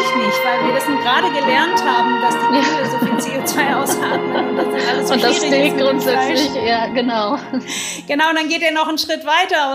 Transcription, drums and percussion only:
0.34 taiko rim
0.61 taiko
0.89 taiko low-mid
1.44 taiko
2.27 taiko
2.55 taiko rim
2.83 taiko mid
3.11 taiko high
3.39 taiko, tam-tam

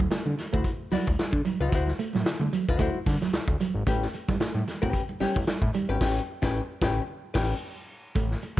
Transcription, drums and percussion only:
0.00 kick
0.11 snare, closed hi-hat
0.26 muted conga, high conga
0.38 snare, closed hi-hat, low conga
0.54 kick
0.64 kick, closed hi-hat, muted conga
0.92 snare, open hi-hat, high conga
1.07 kick
1.19 snare, closed hi-hat, high conga
1.33 kick
1.45 closed hi-hat, high conga, low conga
1.72 kick, closed hi-hat, low conga
1.87 snare, muted conga
1.99 closed hi-hat
2.13 snare, high conga
2.26 snare, closed hi-hat
2.41 muted conga, high conga
2.53 closed hi-hat, low conga
2.69 kick
2.79 kick, closed hi-hat
2.94 muted conga
3.06 kick, snare, open hi-hat, high conga
3.21 snare
3.33 snare, closed hi-hat, high conga
3.48 kick, muted conga
3.60 closed hi-hat, high conga, low conga
3.87 kick, closed hi-hat, muted conga, low conga
4.02 snare
4.13 closed hi-hat
4.28 kick, snare, high conga
4.41 snare, closed hi-hat
4.56 muted conga, high conga
4.67 snare, closed hi-hat, low conga
4.83 kick
4.93 kick, closed hi-hat, muted conga
5.09 muted conga
5.20 snare, open hi-hat, high conga
5.36 kick
5.47 snare, closed hi-hat, muted conga, high conga
5.62 kick
5.74 closed hi-hat, high conga, low conga
6.01 kick, snare, crash
6.43 kick, snare
6.82 kick, snare
7.35 kick, snare, crash
8.15 kick, closed hi-hat, muted conga, low conga
8.31 snare
8.42 closed hi-hat

